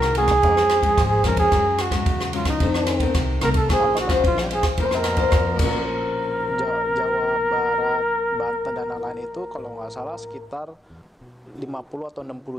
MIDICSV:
0, 0, Header, 1, 5, 480
1, 0, Start_track
1, 0, Key_signature, -5, "minor"
1, 0, Tempo, 542495
1, 1345, Time_signature, 4, 2, 24, 8
1, 11076, End_track
2, 0, Start_track
2, 0, Title_t, "Flugelhorn"
2, 0, Program_c, 0, 56
2, 0, Note_on_c, 0, 70, 105
2, 117, Note_off_c, 0, 70, 0
2, 157, Note_on_c, 0, 68, 114
2, 1076, Note_off_c, 0, 68, 0
2, 1119, Note_on_c, 0, 70, 98
2, 1224, Note_off_c, 0, 70, 0
2, 1233, Note_on_c, 0, 68, 102
2, 1606, Note_on_c, 0, 66, 88
2, 1619, Note_off_c, 0, 68, 0
2, 2074, Note_off_c, 0, 66, 0
2, 2079, Note_on_c, 0, 65, 84
2, 2185, Note_off_c, 0, 65, 0
2, 2201, Note_on_c, 0, 63, 82
2, 2761, Note_off_c, 0, 63, 0
2, 3038, Note_on_c, 0, 70, 104
2, 3090, Note_off_c, 0, 70, 0
2, 3150, Note_on_c, 0, 69, 94
2, 3262, Note_off_c, 0, 69, 0
2, 3287, Note_on_c, 0, 68, 102
2, 3502, Note_off_c, 0, 68, 0
2, 3535, Note_on_c, 0, 66, 83
2, 3747, Note_off_c, 0, 66, 0
2, 3773, Note_on_c, 0, 65, 91
2, 3876, Note_off_c, 0, 65, 0
2, 4015, Note_on_c, 0, 68, 90
2, 4117, Note_off_c, 0, 68, 0
2, 4261, Note_on_c, 0, 70, 86
2, 4298, Note_on_c, 0, 72, 71
2, 4312, Note_off_c, 0, 70, 0
2, 4385, Note_on_c, 0, 70, 93
2, 4398, Note_off_c, 0, 72, 0
2, 4952, Note_off_c, 0, 70, 0
2, 4957, Note_on_c, 0, 70, 100
2, 9241, Note_off_c, 0, 70, 0
2, 11076, End_track
3, 0, Start_track
3, 0, Title_t, "Nylon-string guitar"
3, 0, Program_c, 1, 24
3, 0, Note_on_c, 1, 51, 59
3, 0, Note_on_c, 1, 56, 60
3, 0, Note_on_c, 1, 60, 65
3, 0, Note_on_c, 1, 66, 69
3, 98, Note_off_c, 1, 56, 0
3, 102, Note_off_c, 1, 60, 0
3, 103, Note_off_c, 1, 66, 0
3, 147, Note_on_c, 1, 56, 57
3, 150, Note_on_c, 1, 66, 61
3, 151, Note_on_c, 1, 60, 55
3, 286, Note_off_c, 1, 56, 0
3, 286, Note_off_c, 1, 66, 0
3, 288, Note_off_c, 1, 60, 0
3, 357, Note_off_c, 1, 51, 0
3, 382, Note_on_c, 1, 41, 54
3, 383, Note_on_c, 1, 53, 53
3, 385, Note_on_c, 1, 56, 59
3, 388, Note_on_c, 1, 61, 55
3, 704, Note_off_c, 1, 53, 0
3, 706, Note_off_c, 1, 61, 0
3, 707, Note_off_c, 1, 56, 0
3, 725, Note_on_c, 1, 53, 60
3, 729, Note_on_c, 1, 56, 53
3, 734, Note_on_c, 1, 61, 59
3, 840, Note_off_c, 1, 41, 0
3, 863, Note_on_c, 1, 41, 55
3, 1056, Note_off_c, 1, 53, 0
3, 1059, Note_off_c, 1, 56, 0
3, 1061, Note_off_c, 1, 61, 0
3, 1103, Note_on_c, 1, 53, 57
3, 1109, Note_on_c, 1, 56, 54
3, 1115, Note_on_c, 1, 61, 58
3, 1306, Note_off_c, 1, 53, 0
3, 1309, Note_off_c, 1, 56, 0
3, 1312, Note_off_c, 1, 61, 0
3, 1321, Note_off_c, 1, 41, 0
3, 1347, Note_on_c, 1, 42, 59
3, 1350, Note_on_c, 1, 54, 60
3, 1351, Note_on_c, 1, 56, 54
3, 1356, Note_on_c, 1, 61, 59
3, 1669, Note_off_c, 1, 54, 0
3, 1669, Note_off_c, 1, 56, 0
3, 1673, Note_off_c, 1, 61, 0
3, 1696, Note_on_c, 1, 54, 55
3, 1702, Note_on_c, 1, 61, 63
3, 1703, Note_on_c, 1, 56, 59
3, 1804, Note_off_c, 1, 42, 0
3, 1829, Note_on_c, 1, 49, 53
3, 2024, Note_off_c, 1, 54, 0
3, 2025, Note_off_c, 1, 56, 0
3, 2026, Note_off_c, 1, 61, 0
3, 2061, Note_on_c, 1, 54, 61
3, 2064, Note_on_c, 1, 56, 63
3, 2069, Note_on_c, 1, 61, 56
3, 2266, Note_off_c, 1, 54, 0
3, 2266, Note_off_c, 1, 56, 0
3, 2270, Note_off_c, 1, 61, 0
3, 2284, Note_off_c, 1, 49, 0
3, 2310, Note_on_c, 1, 41, 54
3, 2310, Note_on_c, 1, 51, 50
3, 2311, Note_on_c, 1, 57, 53
3, 2316, Note_on_c, 1, 60, 63
3, 2630, Note_off_c, 1, 51, 0
3, 2632, Note_off_c, 1, 57, 0
3, 2633, Note_off_c, 1, 60, 0
3, 2661, Note_on_c, 1, 51, 62
3, 2666, Note_on_c, 1, 57, 54
3, 2671, Note_on_c, 1, 60, 66
3, 2766, Note_off_c, 1, 41, 0
3, 2790, Note_on_c, 1, 48, 55
3, 2987, Note_off_c, 1, 51, 0
3, 2990, Note_off_c, 1, 57, 0
3, 2992, Note_off_c, 1, 60, 0
3, 3025, Note_on_c, 1, 51, 57
3, 3028, Note_on_c, 1, 57, 52
3, 3031, Note_on_c, 1, 60, 64
3, 3168, Note_off_c, 1, 51, 0
3, 3170, Note_off_c, 1, 60, 0
3, 3171, Note_off_c, 1, 57, 0
3, 3246, Note_off_c, 1, 48, 0
3, 3273, Note_on_c, 1, 58, 58
3, 3273, Note_on_c, 1, 61, 55
3, 3279, Note_on_c, 1, 65, 57
3, 3281, Note_on_c, 1, 72, 63
3, 3593, Note_off_c, 1, 61, 0
3, 3597, Note_off_c, 1, 65, 0
3, 3597, Note_off_c, 1, 72, 0
3, 3625, Note_on_c, 1, 61, 63
3, 3630, Note_on_c, 1, 65, 66
3, 3633, Note_on_c, 1, 72, 67
3, 3728, Note_off_c, 1, 58, 0
3, 3753, Note_on_c, 1, 53, 56
3, 3951, Note_off_c, 1, 61, 0
3, 3952, Note_off_c, 1, 65, 0
3, 3952, Note_off_c, 1, 72, 0
3, 3994, Note_on_c, 1, 61, 55
3, 3997, Note_on_c, 1, 65, 49
3, 4004, Note_on_c, 1, 72, 64
3, 4134, Note_off_c, 1, 61, 0
3, 4134, Note_off_c, 1, 65, 0
3, 4139, Note_off_c, 1, 72, 0
3, 4208, Note_off_c, 1, 53, 0
3, 4238, Note_on_c, 1, 58, 53
3, 4240, Note_on_c, 1, 61, 54
3, 4244, Note_on_c, 1, 65, 56
3, 4244, Note_on_c, 1, 72, 60
3, 4557, Note_off_c, 1, 61, 0
3, 4559, Note_off_c, 1, 72, 0
3, 4560, Note_off_c, 1, 65, 0
3, 4582, Note_on_c, 1, 61, 62
3, 4588, Note_on_c, 1, 65, 62
3, 4588, Note_on_c, 1, 72, 67
3, 4691, Note_off_c, 1, 58, 0
3, 4715, Note_on_c, 1, 53, 57
3, 4909, Note_off_c, 1, 61, 0
3, 4911, Note_off_c, 1, 65, 0
3, 4912, Note_off_c, 1, 72, 0
3, 4919, Note_on_c, 1, 58, 64
3, 4954, Note_off_c, 1, 53, 0
3, 4972, Note_on_c, 1, 61, 65
3, 5010, Note_on_c, 1, 65, 68
3, 5050, Note_on_c, 1, 72, 71
3, 9239, Note_off_c, 1, 58, 0
3, 9292, Note_off_c, 1, 61, 0
3, 9330, Note_off_c, 1, 65, 0
3, 9370, Note_off_c, 1, 72, 0
3, 11076, End_track
4, 0, Start_track
4, 0, Title_t, "Upright bass"
4, 0, Program_c, 2, 32
4, 0, Note_on_c, 2, 36, 84
4, 309, Note_off_c, 2, 36, 0
4, 381, Note_on_c, 2, 41, 82
4, 790, Note_off_c, 2, 41, 0
4, 863, Note_on_c, 2, 32, 87
4, 1068, Note_off_c, 2, 32, 0
4, 1092, Note_on_c, 2, 41, 94
4, 1301, Note_off_c, 2, 41, 0
4, 1340, Note_on_c, 2, 42, 92
4, 1751, Note_off_c, 2, 42, 0
4, 1824, Note_on_c, 2, 40, 81
4, 2234, Note_off_c, 2, 40, 0
4, 2304, Note_on_c, 2, 41, 90
4, 2715, Note_off_c, 2, 41, 0
4, 2786, Note_on_c, 2, 36, 80
4, 2992, Note_off_c, 2, 36, 0
4, 3020, Note_on_c, 2, 36, 89
4, 3228, Note_off_c, 2, 36, 0
4, 3267, Note_on_c, 2, 34, 96
4, 3677, Note_off_c, 2, 34, 0
4, 3751, Note_on_c, 2, 34, 83
4, 4160, Note_off_c, 2, 34, 0
4, 4229, Note_on_c, 2, 41, 84
4, 4638, Note_off_c, 2, 41, 0
4, 4706, Note_on_c, 2, 41, 81
4, 4913, Note_off_c, 2, 41, 0
4, 4950, Note_on_c, 2, 34, 93
4, 9235, Note_off_c, 2, 34, 0
4, 11076, End_track
5, 0, Start_track
5, 0, Title_t, "Drums"
5, 18, Note_on_c, 9, 37, 68
5, 107, Note_off_c, 9, 37, 0
5, 131, Note_on_c, 9, 51, 50
5, 220, Note_off_c, 9, 51, 0
5, 244, Note_on_c, 9, 37, 64
5, 244, Note_on_c, 9, 51, 44
5, 249, Note_on_c, 9, 36, 68
5, 333, Note_off_c, 9, 37, 0
5, 333, Note_off_c, 9, 51, 0
5, 337, Note_off_c, 9, 36, 0
5, 382, Note_on_c, 9, 36, 71
5, 382, Note_on_c, 9, 51, 47
5, 470, Note_off_c, 9, 36, 0
5, 470, Note_off_c, 9, 51, 0
5, 506, Note_on_c, 9, 37, 69
5, 595, Note_off_c, 9, 37, 0
5, 615, Note_on_c, 9, 37, 70
5, 615, Note_on_c, 9, 51, 45
5, 703, Note_off_c, 9, 37, 0
5, 703, Note_off_c, 9, 51, 0
5, 731, Note_on_c, 9, 36, 67
5, 736, Note_on_c, 9, 51, 47
5, 820, Note_off_c, 9, 36, 0
5, 824, Note_off_c, 9, 51, 0
5, 863, Note_on_c, 9, 36, 85
5, 864, Note_on_c, 9, 37, 63
5, 864, Note_on_c, 9, 51, 45
5, 952, Note_off_c, 9, 36, 0
5, 953, Note_off_c, 9, 37, 0
5, 953, Note_off_c, 9, 51, 0
5, 1096, Note_on_c, 9, 37, 69
5, 1096, Note_on_c, 9, 51, 50
5, 1184, Note_off_c, 9, 37, 0
5, 1184, Note_off_c, 9, 51, 0
5, 1211, Note_on_c, 9, 36, 74
5, 1212, Note_on_c, 9, 51, 52
5, 1300, Note_off_c, 9, 36, 0
5, 1301, Note_off_c, 9, 51, 0
5, 1343, Note_on_c, 9, 36, 62
5, 1343, Note_on_c, 9, 37, 60
5, 1343, Note_on_c, 9, 51, 42
5, 1432, Note_off_c, 9, 36, 0
5, 1432, Note_off_c, 9, 37, 0
5, 1432, Note_off_c, 9, 51, 0
5, 1578, Note_on_c, 9, 37, 65
5, 1578, Note_on_c, 9, 51, 51
5, 1667, Note_off_c, 9, 37, 0
5, 1667, Note_off_c, 9, 51, 0
5, 1692, Note_on_c, 9, 36, 59
5, 1696, Note_on_c, 9, 37, 68
5, 1696, Note_on_c, 9, 51, 47
5, 1780, Note_off_c, 9, 36, 0
5, 1784, Note_off_c, 9, 37, 0
5, 1784, Note_off_c, 9, 51, 0
5, 1823, Note_on_c, 9, 36, 81
5, 1823, Note_on_c, 9, 51, 46
5, 1912, Note_off_c, 9, 36, 0
5, 1912, Note_off_c, 9, 51, 0
5, 1951, Note_on_c, 9, 37, 68
5, 2039, Note_off_c, 9, 37, 0
5, 2061, Note_on_c, 9, 51, 51
5, 2150, Note_off_c, 9, 51, 0
5, 2170, Note_on_c, 9, 37, 68
5, 2170, Note_on_c, 9, 51, 48
5, 2172, Note_on_c, 9, 36, 70
5, 2258, Note_off_c, 9, 37, 0
5, 2258, Note_off_c, 9, 51, 0
5, 2260, Note_off_c, 9, 36, 0
5, 2301, Note_on_c, 9, 51, 48
5, 2304, Note_on_c, 9, 36, 69
5, 2390, Note_off_c, 9, 51, 0
5, 2393, Note_off_c, 9, 36, 0
5, 2427, Note_on_c, 9, 37, 64
5, 2516, Note_off_c, 9, 37, 0
5, 2535, Note_on_c, 9, 37, 72
5, 2535, Note_on_c, 9, 51, 54
5, 2624, Note_off_c, 9, 37, 0
5, 2624, Note_off_c, 9, 51, 0
5, 2654, Note_on_c, 9, 36, 68
5, 2656, Note_on_c, 9, 51, 51
5, 2742, Note_off_c, 9, 36, 0
5, 2744, Note_off_c, 9, 51, 0
5, 2782, Note_on_c, 9, 37, 64
5, 2782, Note_on_c, 9, 51, 51
5, 2784, Note_on_c, 9, 36, 83
5, 2871, Note_off_c, 9, 37, 0
5, 2871, Note_off_c, 9, 51, 0
5, 2873, Note_off_c, 9, 36, 0
5, 3020, Note_on_c, 9, 37, 69
5, 3020, Note_on_c, 9, 51, 52
5, 3108, Note_off_c, 9, 37, 0
5, 3108, Note_off_c, 9, 51, 0
5, 3132, Note_on_c, 9, 51, 54
5, 3134, Note_on_c, 9, 36, 71
5, 3221, Note_off_c, 9, 51, 0
5, 3223, Note_off_c, 9, 36, 0
5, 3268, Note_on_c, 9, 36, 66
5, 3271, Note_on_c, 9, 37, 64
5, 3271, Note_on_c, 9, 51, 49
5, 3356, Note_off_c, 9, 36, 0
5, 3360, Note_off_c, 9, 37, 0
5, 3360, Note_off_c, 9, 51, 0
5, 3509, Note_on_c, 9, 37, 65
5, 3509, Note_on_c, 9, 51, 51
5, 3597, Note_off_c, 9, 37, 0
5, 3597, Note_off_c, 9, 51, 0
5, 3619, Note_on_c, 9, 36, 65
5, 3623, Note_on_c, 9, 37, 66
5, 3623, Note_on_c, 9, 51, 49
5, 3708, Note_off_c, 9, 36, 0
5, 3711, Note_off_c, 9, 37, 0
5, 3711, Note_off_c, 9, 51, 0
5, 3751, Note_on_c, 9, 36, 78
5, 3755, Note_on_c, 9, 51, 44
5, 3839, Note_off_c, 9, 36, 0
5, 3843, Note_off_c, 9, 51, 0
5, 3874, Note_on_c, 9, 37, 68
5, 3963, Note_off_c, 9, 37, 0
5, 3987, Note_on_c, 9, 51, 48
5, 4075, Note_off_c, 9, 51, 0
5, 4097, Note_on_c, 9, 37, 67
5, 4097, Note_on_c, 9, 51, 49
5, 4098, Note_on_c, 9, 36, 69
5, 4185, Note_off_c, 9, 37, 0
5, 4185, Note_off_c, 9, 51, 0
5, 4186, Note_off_c, 9, 36, 0
5, 4225, Note_on_c, 9, 51, 48
5, 4227, Note_on_c, 9, 36, 63
5, 4313, Note_off_c, 9, 51, 0
5, 4316, Note_off_c, 9, 36, 0
5, 4346, Note_on_c, 9, 37, 66
5, 4434, Note_off_c, 9, 37, 0
5, 4457, Note_on_c, 9, 37, 70
5, 4457, Note_on_c, 9, 51, 49
5, 4546, Note_off_c, 9, 37, 0
5, 4546, Note_off_c, 9, 51, 0
5, 4571, Note_on_c, 9, 51, 46
5, 4576, Note_on_c, 9, 36, 66
5, 4659, Note_off_c, 9, 51, 0
5, 4664, Note_off_c, 9, 36, 0
5, 4704, Note_on_c, 9, 37, 67
5, 4704, Note_on_c, 9, 51, 42
5, 4709, Note_on_c, 9, 36, 85
5, 4793, Note_off_c, 9, 37, 0
5, 4793, Note_off_c, 9, 51, 0
5, 4797, Note_off_c, 9, 36, 0
5, 4946, Note_on_c, 9, 49, 74
5, 4949, Note_on_c, 9, 36, 83
5, 5034, Note_off_c, 9, 49, 0
5, 5037, Note_off_c, 9, 36, 0
5, 11076, End_track
0, 0, End_of_file